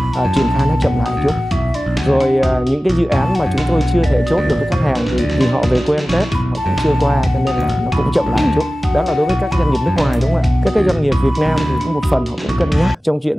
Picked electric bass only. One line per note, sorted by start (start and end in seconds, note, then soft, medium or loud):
0.25 0.34 F#2 medium
0.36 1.01 B1 medium
1.17 1.26 D2 medium
1.29 1.38 A1 medium
1.51 1.70 B1 medium
1.86 1.95 B1 medium
1.97 2.15 D2 medium
2.89 2.98 B1 medium
3.12 3.30 B1 medium
3.46 3.55 F#2 medium
3.58 4.22 B1 medium
4.38 4.47 D2 medium
4.49 4.58 A1 medium
4.72 4.90 B1 medium
5.07 5.16 B1 medium
5.18 5.36 D2 medium
6.09 6.18 B1 medium
6.32 6.50 B1 medium
6.66 6.75 F#2 medium
6.77 7.41 B1 medium
7.58 7.67 D2 medium
7.69 7.78 A1 medium
7.92 8.10 B1 medium
8.26 8.36 B1 medium
8.38 8.56 D2 medium
9.29 9.38 B1 medium
9.52 9.70 B1 medium
9.87 9.96 F#2 medium
9.98 10.62 B1 medium
10.77 10.87 D2 medium
10.88 10.98 A1 medium
11.12 11.30 B1 medium
11.45 11.55 B1 medium
11.56 11.75 D2 medium
12.49 12.58 B1 medium
12.72 12.90 B1 medium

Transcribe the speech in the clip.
uh, triển khai nó chậm lại chút rồi à, những cái dự án mà chúng tôi chưa thể chốt được với khách hàng thì vì họ về quê ăn tết họ cũng chưa qua cho nên là nó cũng chậm lại một chút. Đó là đối với các doanh nghiệp nước ngoài đúng không ạ? Các cái doanh nghiệp việt nam thì một phần họ cũng cân nhắc trong chuyện